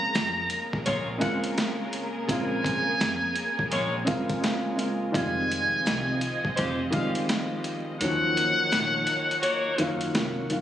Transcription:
0.00 1.11 C#3 medium
0.00 5.11 C#3 medium
0.00 1.11 G#3 medium
0.00 1.11 A#3 medium
0.00 5.11 A#3 medium
0.00 1.12 C4 medium
0.00 1.12 F4 loud
0.00 5.11 G#4 medium
0.00 5.11 A#4 medium
0.00 0.81 A#5 loud
0.15 0.45 F2 loud
0.15 snare loud
0.15 closed hi-hat medium
0.15 tambourine medium
0.50 closed hi-hat medium
0.73 kick medium
0.86 1.18 A#1 loud
0.86 1.08 G#3 medium
0.86 1.08 F4 loud
0.86 1.09 C#5 loud
0.86 kick loud
0.86 closed hi-hat medium
1.18 2.20 C#3 loud
1.18 2.21 G#3 medium
1.18 2.21 A#3 medium
1.18 2.21 C4 medium
1.18 2.22 F4 loud
1.18 1.41 F#5 medium
1.18 closed hi-hat medium
1.22 kick loud
1.44 closed hi-hat medium
1.58 snare loud
1.58 closed hi-hat medium
1.58 tambourine medium
1.93 closed hi-hat medium
2.28 2.79 A#1 loud
2.28 3.96 C#3 medium
2.28 3.96 G#3 medium
2.28 3.96 A#3 medium
2.28 3.97 C4 medium
2.28 3.97 F4 loud
2.28 3.90 G#5 loud
2.28 kick loud
2.28 closed hi-hat loud
2.64 kick loud
2.64 closed hi-hat medium
3.00 3.31 F2 medium
3.00 snare loud
3.00 closed hi-hat medium
3.00 tambourine medium
3.36 closed hi-hat medium
3.59 kick medium
3.71 4.03 A#1 loud
3.71 3.94 G#3 medium
3.71 3.94 F4 medium
3.71 3.94 C#5 loud
3.71 closed hi-hat medium
4.05 4.39 C#3 loud
4.05 4.39 G#3 medium
4.05 4.40 A#3 medium
4.05 4.40 C4 medium
4.05 4.41 F4 loud
4.05 kick loud
4.05 closed hi-hat medium
4.29 kick loud
4.29 closed hi-hat medium
4.40 4.74 C#3 medium
4.40 4.74 G#3 medium
4.40 4.75 A#3 medium
4.40 4.76 C4 medium
4.40 4.76 F4 medium
4.40 snare loud
4.40 closed hi-hat medium
4.40 tambourine medium
4.75 5.10 C#3 medium
4.75 5.11 G#3 medium
4.75 5.11 A#3 medium
4.75 5.11 C4 medium
4.75 5.12 F4 medium
4.75 closed hi-hat medium
5.11 5.64 F1 loud
5.11 6.80 D#3 medium
5.11 7.97 F3 medium
5.11 6.81 G3 medium
5.11 6.81 G#3 medium
5.11 6.82 C4 medium
5.11 7.97 C4 medium
5.11 6.82 F4 loud
5.11 7.97 F4 medium
5.11 7.97 D#5 medium
5.11 6.53 G#5 loud
5.11 kick loud
5.11 closed hi-hat loud
5.52 closed hi-hat medium
5.86 6.17 C2 loud
5.86 snare loud
5.86 closed hi-hat medium
5.86 tambourine medium
6.21 closed hi-hat medium
6.45 kick medium
6.57 6.89 F1 loud
6.57 6.79 G#3 loud
6.57 6.79 G4 medium
6.57 6.79 C5 loud
6.57 kick loud
6.57 closed hi-hat medium
6.91 7.92 D#3 loud
6.91 7.93 G3 medium
6.91 7.93 G#3 medium
6.91 7.93 C4 medium
6.91 7.94 F4 loud
6.91 7.13 F5 medium
6.91 kick loud
6.91 closed hi-hat medium
7.15 closed hi-hat medium
7.29 snare loud
7.29 closed hi-hat medium
7.29 tambourine medium
7.64 closed hi-hat medium
8.00 8.50 D#2 loud
8.00 9.68 D#3 medium
8.00 10.62 D#3 medium
8.00 9.69 F#3 medium
8.00 10.62 A#3 medium
8.00 9.69 A#3 medium
8.00 9.69 C#4 medium
8.00 10.62 D#4 medium
8.00 10.62 C#5 loud
8.00 9.61 F#5 loud
8.00 closed hi-hat loud
8.04 9.70 F3 medium
8.37 closed hi-hat medium
8.72 9.02 A#1 loud
8.72 snare loud
8.72 closed hi-hat medium
8.72 tambourine medium
9.07 closed hi-hat medium
9.31 closed hi-hat medium
9.42 9.92 A#3 loud
9.42 9.92 F#4 loud
9.42 9.92 C#5 loud
9.42 closed hi-hat medium
9.78 10.10 F#1 medium
9.78 10.12 D#3 loud
9.78 10.12 F#3 medium
9.78 10.12 A#3 medium
9.78 10.13 C#4 medium
9.78 10.13 F4 loud
9.78 closed hi-hat medium
10.01 closed hi-hat medium
10.14 10.45 C2 medium
10.14 10.47 D#3 medium
10.14 10.48 F#3 medium
10.14 10.48 A#3 medium
10.14 10.49 C#4 medium
10.14 10.49 F4 medium
10.14 snare loud
10.14 closed hi-hat medium
10.14 tambourine medium
10.50 10.62 B1 loud
10.50 10.62 D#3 medium
10.50 10.62 F#3 medium
10.50 10.62 A#3 medium
10.50 10.62 C#4 medium
10.50 10.62 F4 medium
10.50 closed hi-hat medium

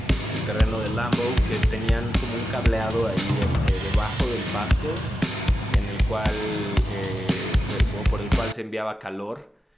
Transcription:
0.09 kick medium
0.09 snare loud
0.09 closed hi-hat loud
0.34 snare soft
0.34 closed hi-hat medium
0.59 kick loud
0.59 closed hi-hat loud
0.74 closed hi-hat soft
0.86 closed hi-hat medium
1.12 snare loud
1.12 closed hi-hat loud
1.26 closed hi-hat soft
1.37 kick medium
1.37 closed hi-hat medium
1.52 snare soft
1.52 closed hi-hat soft
1.63 kick loud
1.63 closed hi-hat loud
1.89 kick medium
1.89 closed hi-hat medium
2.14 kick medium
2.14 snare loud
2.14 closed hi-hat loud
2.27 closed hi-hat medium
2.40 closed hi-hat medium
2.53 closed hi-hat medium
2.66 kick loud
2.66 closed hi-hat loud
2.90 closed hi-hat medium
3.04 closed hi-hat soft
3.17 snare medium
3.29 high tom medium
3.42 mid tom medium
3.55 floor tom loud
3.68 kick loud
3.68 crash loud
3.94 kick medium
3.94 closed hi-hat medium
4.20 kick medium
4.20 snare loud
4.20 closed hi-hat loud
4.46 snare soft
4.46 closed hi-hat medium
4.71 kick loud
4.71 closed hi-hat loud
4.97 closed hi-hat medium
5.22 snare loud
5.22 closed hi-hat loud
5.36 closed hi-hat soft
5.48 kick medium
5.48 closed hi-hat medium
5.74 kick loud
5.74 closed hi-hat loud
6.00 kick medium
6.00 closed hi-hat medium
6.13 closed hi-hat medium
6.26 kick loud
6.26 snare loud
6.26 closed hi-hat loud
6.39 closed hi-hat medium
6.52 closed hi-hat medium
6.77 kick loud
6.77 closed hi-hat loud
6.90 closed hi-hat medium
7.04 closed hi-hat loud
7.17 closed hi-hat medium
7.29 snare loud
7.29 closed hi-hat loud
7.42 closed hi-hat medium
7.54 kick medium
7.54 closed hi-hat medium
7.68 snare soft
7.68 closed hi-hat medium
7.80 kick loud
7.80 closed hi-hat loud
8.06 kick medium
8.06 closed hi-hat medium
8.32 kick medium
8.32 snare loud
8.32 closed hi-hat loud

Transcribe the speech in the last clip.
terreno del Lambo, que tenían como un cableado ahí eh, debajo del pasto, en el cual, eh, pues, o por el cual se enviaba calor